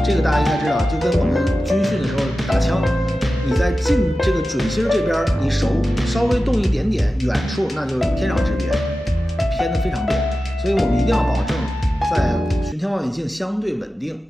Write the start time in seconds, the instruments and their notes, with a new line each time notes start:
Already playing: upright bass B1, grand piano F3 A3 D4 F5
0.10 closed hi-hat
0.32 grand piano A5, snare, closed hi-hat
0.45 upright bass D2, grand piano G5, snare, closed hi-hat
0.65 grand piano F5, closed hi-hat
0.79 kick, closed hi-hat
1.01 grand piano B4, closed hi-hat
1.12 upright bass E2, grand piano F#3 G#3 D4, kick, closed hi-hat
1.35 grand piano C5
1.47 kick, closed hi-hat
1.68 grand piano D5, closed hi-hat
1.83 upright bass A#1, snare, closed hi-hat
2.04 snare, closed hi-hat
2.18 snare, closed hi-hat
2.39 snare, closed hi-hat
2.50 upright bass A1, grand piano G3 C4 B4 E5, kick, closed hi-hat
2.83 grand piano C5, kick, closed hi-hat
3.08 closed hi-hat
3.21 upright bass B1, snare, closed hi-hat
3.51 grand piano A4
3.56 upright bass C2, kick, closed hi-hat
3.78 closed hi-hat
3.85 grand piano B4, closed hi-hat
3.90 upright bass D2, kick
4.20 grand piano C5, kick, closed hi-hat
4.45 closed hi-hat
4.59 upright bass G#1, snare, closed hi-hat
4.80 closed hi-hat
4.85 grand piano C#5
4.89 grand piano D5
4.94 closed hi-hat
5.14 closed hi-hat
5.27 upright bass G1, kick, closed hi-hat
5.61 grand piano F3 A3 B3, closed hi-hat
5.84 snare, closed hi-hat
5.97 upright bass B1, snare, closed hi-hat
6.31 upright bass A1, kick, closed hi-hat
6.53 closed hi-hat
6.64 upright bass B1, kick, closed hi-hat
6.99 kick, closed hi-hat
7.20 closed hi-hat
7.35 upright bass D2, snare, closed hi-hat
7.55 closed hi-hat
7.70 closed hi-hat
7.89 closed hi-hat
8.01 upright bass C2, grand piano E3 B3 D4 E5, kick, closed hi-hat
8.36 grand piano C5, kick, closed hi-hat
8.60 closed hi-hat
8.71 upright bass D2, grand piano D5, snare, closed hi-hat
9.07 upright bass E2, kick, closed hi-hat
9.29 closed hi-hat
9.39 upright bass C2, grand piano E5, kick, closed hi-hat
9.59 grand piano F#5
9.75 kick, closed hi-hat
9.96 closed hi-hat
10.08 upright bass C2, grand piano E5, snare, closed hi-hat
10.32 closed hi-hat
10.45 closed hi-hat
10.66 closed hi-hat
10.77 upright bass B1, grand piano F3 A3 D4 F5, kick, closed hi-hat
10.99 closed hi-hat
11.12 grand piano A5, closed hi-hat
11.35 snare, closed hi-hat
11.48 upright bass C2, snare, closed hi-hat
11.68 closed hi-hat
11.83 upright bass D2, kick, closed hi-hat
12.01 grand piano G#5, closed hi-hat
12.15 upright bass E2, grand piano F#3 G#3 D4, kick, closed hi-hat
12.50 kick, closed hi-hat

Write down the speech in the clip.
这个大家应该知道，就跟我们军训的时候打枪，你在近这个准星这边，你手稍微动一点点，远处那就是天壤之别。偏的非常多，所以我们一定要保证在巡天望远镜相对稳定。